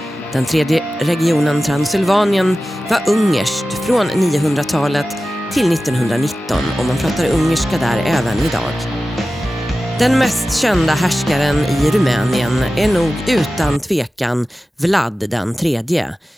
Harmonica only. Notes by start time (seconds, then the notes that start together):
0.72 F5
0.99 D5
1.25 F5
1.80 F5
2.85 F5
3.12 D#5
3.38 C5
3.91 D#4 G4 A#4
4.99 F5
5.24 D#5
5.51 G#5
7.10 F5
7.36 G#4 C5 D#5
7.62 F4 G#4 C5
7.88 F4 G#4 C5
8.14 A#4
9.20 A#4 D5 F5
9.46 D5
9.72 F5
10.24 D5
11.29 C5 D#5 G5
11.54 A#4 D5 F5
11.80 D#5
12.33 C5
13.38 A#4 D5 F5
13.64 D#5